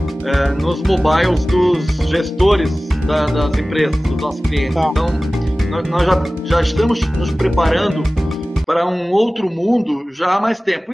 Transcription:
Already playing: tine electric piano F3 A#3 D4 D#4 G4
0.08 cross-stick
0.19 muted slap bass stroke, ride
0.33 slap bass D#2, kick, cross-stick, ride
0.44 tine electric piano F3 A#3 D4 D#4 G4, kick, ride
0.58 slap bass D#2, cross-stick
0.71 ride
0.85 slap bass D2, kick, cross-stick, ride
0.96 tine electric piano F3 A#3 D4 D#4 G4, kick, ride
1.11 cross-stick
1.22 slap bass A#1, tine electric piano F3 A#3 D4 D#4 G4, cross-stick, ride
1.37 kick, ride
1.49 slap bass G2, kick, cross-stick, ride
1.73 slap bass D#3, ride
1.88 kick, cross-stick, ride
1.98 slap bass D#2, tine electric piano F3 A#3 D4 D#4 A#4, kick, cross-stick, ride
2.15 cross-stick
2.25 muted slap bass stroke, ride
2.39 slap bass D#2, kick, cross-stick, ride
2.50 tine electric piano F3 A#3 D4 D#4 G4, kick, ride
2.64 slap bass D#2, cross-stick
2.77 ride
2.90 slap bass D2, kick, cross-stick, ride
3.01 tine electric piano F3 A#3 D4 D#4 G4, kick, ride
3.16 cross-stick
3.27 slap bass A#1, tine electric piano F3 A#3 D4 D#4 G4, cross-stick, ride
3.41 kick, ride
3.53 slap bass G2, kick, cross-stick, ride
3.78 slap bass D#3, ride
3.93 kick, cross-stick, ride
4.04 slap bass D#2, tine electric piano F3 A#3 D4 D#4 F4, kick, cross-stick, ride
4.19 cross-stick
4.30 muted slap bass stroke, ride
4.44 slap bass D#2, kick, cross-stick, ride
4.56 tine electric piano F3 A#3 D4 D#4 G4, kick, ride
4.68 slap bass D#2, cross-stick
4.82 ride
4.96 slap bass D2, kick, cross-stick, ride
5.08 tine electric piano F3 A#3 D4 D#4 G4, kick, ride
5.22 cross-stick
5.32 slap bass A#1, tine electric piano F3 A#3 D4 D#4 G4, cross-stick, ride
5.47 kick, ride
5.59 slap bass G2, kick, cross-stick, ride
5.84 slap bass D#3, ride
5.99 kick, cross-stick, ride
6.10 slap bass D#2, tine electric piano F3 A#3 D4 D#4 A4, kick, cross-stick, ride
6.25 cross-stick
6.37 muted slap bass stroke, ride
6.50 slap bass D#2, kick, cross-stick, ride
6.62 tine electric piano F3 A#3 D4 D#4 A#4, kick, ride
6.76 slap bass D#2, cross-stick
6.89 ride
7.01 slap bass D2, kick, cross-stick, ride
7.13 tine electric piano F3 A#3 D4 D#4 G4, kick, ride
7.28 cross-stick
7.38 slap bass A#1, tine electric piano F3 A#3 D4 D#4 A#4, cross-stick, ride
7.53 kick, ride
7.65 slap bass G2, kick, cross-stick, ride
7.90 slap bass D#3, ride
8.05 kick, cross-stick, ride
8.16 slap bass D#2, tine electric piano F3 A#3 D4 D#4 G4, kick, cross-stick, ride
8.31 cross-stick
8.42 muted slap bass stroke, ride
8.56 slap bass D#2, kick, cross-stick, ride

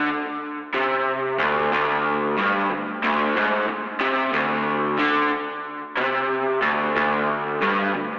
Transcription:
0.74 overdriven electric guitar C3
1.39 overdriven electric guitar D2
1.72 overdriven electric guitar D2
2.38 overdriven electric guitar G2
2.71 overdriven electric guitar D2
3.04 overdriven electric guitar D2
3.37 overdriven electric guitar G#2
3.69 muted overdriven electric guitar stroke
4.01 overdriven electric guitar C3
4.33 overdriven electric guitar D2
4.99 overdriven electric guitar D3
5.97 overdriven electric guitar C3
6.62 overdriven electric guitar D2
6.96 overdriven electric guitar D2
7.62 overdriven electric guitar G2
7.95 overdriven electric guitar D2

